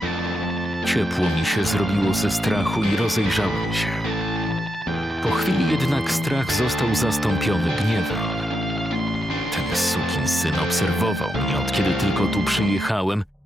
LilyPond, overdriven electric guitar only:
\new Staff \with { instrumentName = "Overdriven electric guitar" } { \clef bass \time 4/4 \key d \dorian \tempo 4 = 74 <f a d'>8 <f a>8 <f a>8 <f a d'>8 <f a>8 <f a>8 <f a>8 <f a d'>8 | <a, e a>8 <a, e>8 <a, e a>8 <a, e>8 <a, e>8 <a, e a>8 <a, e>8 <a, e>8 | <d a d'>8 <d a>8 <d a>8 <d a d'>8 <d a>8 <d a>8 <d a>8 <d a d'>8 | <f a c'>8 <f a>8 <f a c'>8 <f a>8 <f a>8 <f a c'>8 <f a>8 <f a>8 | }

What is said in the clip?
Ciepło mi się zrobiło ze strachu i rozejrzałem się. Po chwili jednak strach został zastąpiony gniewem. Ten sukin syn obserwował mnie od kiedy tylko tu przyjechałem